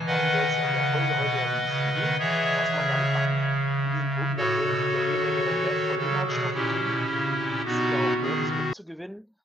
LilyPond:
<<
  \new Staff \with { instrumentName = "Pipe organ" } { \time 4/4 \key b \mixolydian \tempo 4 = 56 <b' dis'' fis''>2 <gis' cis'' e''>4 r4 | <fis' a' cis''>4. a'16 gis'16 <cis' e' g'>4 <b dis' fis'>8 gis'16 fis'16 | }
  \new Staff \with { instrumentName = "Pipe organ" } { \clef bass \time 4/4 \key b \mixolydian dis8 cis8 b,8 cis16 dis16 e8 cis4. | a,16 b,16 cis16 dis16 e16 dis16 cis16 b,16 ais,16 b,16 cis16 ais,16 b,8 dis8 | }
>>